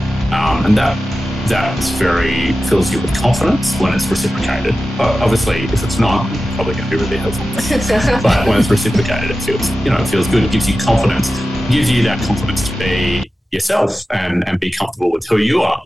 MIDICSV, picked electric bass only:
0, 0, Header, 1, 2, 480
1, 0, Start_track
1, 0, Key_signature, -3, "minor"
1, 0, Tempo, 651466
1, 346, Time_signature, 4, 2, 24, 8
1, 9751, End_track
2, 0, Start_track
2, 0, Title_t, "Picked electric bass"
2, 0, Program_c, 0, 34
2, 0, Note_on_c, 0, 24, 87
2, 186, Note_off_c, 0, 24, 0
2, 343, Note_on_c, 0, 24, 92
2, 669, Note_off_c, 0, 24, 0
2, 820, Note_on_c, 0, 27, 86
2, 1147, Note_off_c, 0, 27, 0
2, 1302, Note_on_c, 0, 24, 100
2, 1629, Note_off_c, 0, 24, 0
2, 1783, Note_on_c, 0, 24, 87
2, 2110, Note_off_c, 0, 24, 0
2, 2266, Note_on_c, 0, 24, 89
2, 2592, Note_off_c, 0, 24, 0
2, 2753, Note_on_c, 0, 27, 97
2, 3077, Note_off_c, 0, 27, 0
2, 3233, Note_on_c, 0, 24, 97
2, 3556, Note_off_c, 0, 24, 0
2, 3714, Note_on_c, 0, 24, 81
2, 4037, Note_off_c, 0, 24, 0
2, 4192, Note_on_c, 0, 24, 96
2, 4516, Note_off_c, 0, 24, 0
2, 4671, Note_on_c, 0, 27, 88
2, 4995, Note_off_c, 0, 27, 0
2, 5149, Note_on_c, 0, 24, 100
2, 5473, Note_off_c, 0, 24, 0
2, 5627, Note_on_c, 0, 24, 94
2, 5952, Note_off_c, 0, 24, 0
2, 6109, Note_on_c, 0, 24, 89
2, 6433, Note_off_c, 0, 24, 0
2, 6584, Note_on_c, 0, 27, 102
2, 6909, Note_off_c, 0, 27, 0
2, 7067, Note_on_c, 0, 24, 96
2, 7391, Note_off_c, 0, 24, 0
2, 7550, Note_on_c, 0, 24, 93
2, 7872, Note_off_c, 0, 24, 0
2, 8026, Note_on_c, 0, 24, 97
2, 8349, Note_off_c, 0, 24, 0
2, 8504, Note_on_c, 0, 27, 103
2, 8827, Note_off_c, 0, 27, 0
2, 8983, Note_on_c, 0, 24, 86
2, 9305, Note_off_c, 0, 24, 0
2, 9461, Note_on_c, 0, 24, 75
2, 9751, Note_off_c, 0, 24, 0
2, 9751, End_track
0, 0, End_of_file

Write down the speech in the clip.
Um, and that that's very fills you with confidence when it's reciprocated. Obviously, if it's not, probably going to be really helpful. but when it's reciprocated, it feels you know it feels good. It gives you confidence, gives you that confidence to be yourself and and be comfortable with who you are.